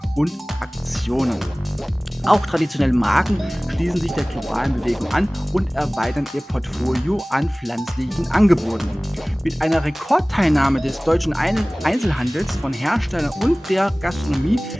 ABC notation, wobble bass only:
X:1
M:4/4
L:1/16
Q:"Swing 16ths" 1/4=130
K:Ephr
V:1 name="Wobble bass" clef=bass
z8 z2 E,,3 z2 E,,, | z16 | F,,,2 z E,,,3 E,,,3 G,,,2 E,, E,,, z3 | z16 |
z8 z2 E,,3 z2 E,,, | z12 z2 E,,,2 | z4 E,,3 z8 z | z16 |]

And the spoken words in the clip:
und Aktionen. Auch traditionelle Marken schließen sich der globalen Bewegung an und erweitern ihr Portfolio an pflanzlichen Angeboten. Mit einer Rekordteilnahme des deutschen Einzelhandels von Herstellern und der Gastronomie